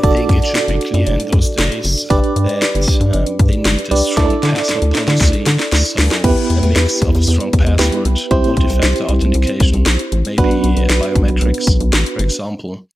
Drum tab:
CC |----------------|----------------|----------------|x---------------|
HH |xxxxxxxxxxxxxxxx|xxxxxxxxxxxxxxxx|xxxxxxxxxxxxxxox|xxxxxxxxxxxxxxxx|
SD |----o-------o---|----o-------o---|o-ooo-ooo-ooo-oo|----o-------o---|
BD |o-o-------o-----|o-----o---o-----|o-------o-------|o-----o---o-----|

CC |----------------|----------------|
HH |xxxxxxxxxxxxxxxx|xxxxxxxxxxxxxxxx|
SD |----o-------o---|----o-------o---|
BD |o-o-------o-----|o-----o---o-----|